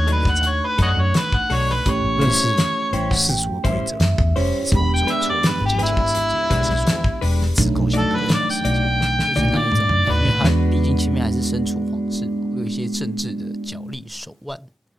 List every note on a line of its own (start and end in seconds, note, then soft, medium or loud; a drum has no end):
0.00 0.59 D#2 medium
0.00 1.82 A3 medium
0.00 1.82 D4 medium
0.00 1.82 D#4 medium
0.00 1.82 F#4 medium
0.07 0.30 F#3 medium
0.07 0.29 D4 medium
0.07 0.29 D#4 medium
0.07 0.29 A4 medium
0.07 closed hi-hat medium
0.13 0.32 B4 medium
0.25 kick medium
0.25 snare soft
0.30 0.50 F#5 medium
0.43 closed hi-hat medium
0.48 0.67 C#5 medium
0.66 0.80 B4 medium
0.78 0.93 F#2 medium
0.78 1.01 F#3 medium
0.78 1.01 D4 medium
0.78 1.00 D#4 medium
0.78 1.00 A4 medium
0.78 kick medium
0.78 snare soft
0.78 closed hi-hat medium
0.82 0.89 C#5 medium
0.82 0.90 D#5 medium
0.82 1.03 F#5 loud
0.97 1.11 F#2 medium
0.97 1.20 C#5 medium
1.14 snare loud
1.14 closed hi-hat medium
1.19 1.38 B4 loud
1.32 muted fingered electric bass stroke soft
1.32 kick medium
1.36 1.56 F#5 loud
1.50 1.79 B1 medium
1.50 1.72 F#3 medium
1.50 1.72 D4 medium
1.50 1.72 D#4 medium
1.50 1.72 A4 medium
1.50 open hi-hat medium
1.55 1.74 C#5 loud
1.69 1.91 B4 medium
1.69 snare soft
1.86 2.00 A1 medium
1.86 4.33 A3 medium
1.86 4.32 C#4 medium
1.86 4.33 E4 medium
1.86 4.33 G4 medium
1.86 kick loud
1.86 closed hi-hat medium
1.90 3.27 C#5 loud
2.04 2.32 A1 loud
2.21 2.44 G3 medium
2.21 2.44 C#4 medium
2.21 2.43 E4 medium
2.21 2.43 C5 medium
2.21 closed hi-hat medium
2.57 snare loud
2.57 closed hi-hat medium
2.93 3.49 A1 loud
2.93 3.15 G3 medium
2.93 3.15 C#4 medium
2.93 3.15 E4 medium
2.93 3.15 C5 medium
2.93 3.10 G5 medium
2.93 closed hi-hat medium
3.11 3.28 F#5 medium
3.11 kick medium
3.11 snare soft
3.28 3.63 G5 medium
3.28 closed hi-hat medium
3.64 3.79 A1 medium
3.64 3.87 G3 medium
3.64 3.86 C#4 medium
3.64 3.86 E4 medium
3.64 3.86 C5 medium
3.64 3.98 E5 medium
3.64 kick medium
3.64 closed hi-hat medium
4.00 4.14 F#2 medium
4.00 4.34 E5 medium
4.00 snare loud
4.00 closed hi-hat medium
4.18 4.32 E2 medium
4.18 kick loud
4.36 4.50 F1 medium
4.36 4.58 G3 medium
4.36 4.72 C#4 medium
4.36 4.58 C#4 medium
4.36 4.72 E4 medium
4.36 4.58 E4 medium
4.36 4.71 G4 medium
4.36 4.58 C5 medium
4.36 4.72 C5 medium
4.36 4.69 C#5 medium
4.36 open hi-hat medium
4.72 5.00 E1 loud
4.72 7.54 G#3 medium
4.72 7.54 B3 medium
4.72 7.54 D4 medium
4.72 7.54 G4 medium
4.72 kick loud
4.72 closed hi-hat medium
4.76 4.91 B5 loud
4.94 5.13 G5 loud
5.07 5.30 G#3 medium
5.07 5.30 D4 medium
5.07 5.29 G4 medium
5.07 5.29 B4 medium
5.07 closed hi-hat medium
5.12 5.27 E5 medium
5.30 5.49 D5 medium
5.43 snare loud
5.43 closed hi-hat medium
5.48 5.62 B4 medium
5.61 6.31 G#1 loud
5.65 5.80 G4 medium
5.79 6.01 G#3 medium
5.79 6.01 D4 medium
5.79 6.01 G4 medium
5.79 6.00 B4 medium
5.79 closed hi-hat medium
5.83 7.20 E4 loud
5.97 kick medium
6.15 closed hi-hat medium
6.50 6.65 B1 medium
6.50 6.73 G#3 medium
6.50 6.72 D4 medium
6.50 6.72 G4 medium
6.50 6.72 B4 medium
6.50 kick medium
6.50 snare soft
6.50 closed hi-hat medium
6.68 6.82 B1 medium
6.68 snare soft
6.87 snare loud
6.87 closed hi-hat medium
7.04 muted fingered electric bass stroke soft
7.04 kick medium
7.21 7.50 E1 medium
7.21 7.44 G#3 medium
7.21 7.44 D4 medium
7.21 7.43 G4 medium
7.21 7.43 B4 medium
7.21 open hi-hat medium
7.41 snare soft
7.58 7.72 B1 loud
7.58 9.33 F#3 medium
7.58 9.33 A3 medium
7.58 9.33 D4 medium
7.58 9.33 D#4 medium
7.58 kick loud
7.58 closed hi-hat medium
7.75 8.03 B1 loud
7.94 8.16 A3 medium
7.94 8.16 D#4 medium
7.94 8.15 F#4 medium
7.94 8.17 A4 loud
7.94 8.15 D5 medium
7.94 closed hi-hat medium
8.16 8.30 B4 medium
8.29 snare loud
8.29 closed hi-hat medium
8.34 8.48 D5 medium
8.50 9.59 G5 loud
8.65 9.20 B1 loud
8.65 8.87 A3 medium
8.65 8.87 D#4 medium
8.65 8.86 F#4 medium
8.65 8.86 D5 medium
8.65 closed hi-hat medium
9.01 snare medium
9.19 snare medium
9.36 9.50 B1 medium
9.36 10.44 A3 medium
9.36 9.58 A3 medium
9.36 10.43 D4 soft
9.36 9.58 D#4 medium
9.36 10.44 D#4 soft
9.36 9.58 F#4 medium
9.36 10.44 F#4 medium
9.36 9.58 D5 medium
9.36 high tom medium
9.54 high tom medium
9.58 10.13 D5 loud
9.72 9.86 G#2 medium
9.72 mid tom medium
9.89 10.04 F#2 medium
9.89 mid tom medium
10.07 10.22 D#2 medium
10.07 10.30 A3 medium
10.07 10.30 D#4 medium
10.07 10.29 F#4 medium
10.07 10.44 B4 loud
10.07 10.29 D5 medium
10.07 floor tom loud
10.25 floor tom medium
10.41 13.60 E2 medium
10.41 13.91 G#3 medium
10.41 13.59 G#3 medium
10.41 13.60 B3 medium
10.41 13.94 D4 medium
10.41 13.62 D4 medium
10.41 snare loud
10.46 13.63 F#4 medium
10.46 13.97 F#4 medium
10.46 13.99 B4 loud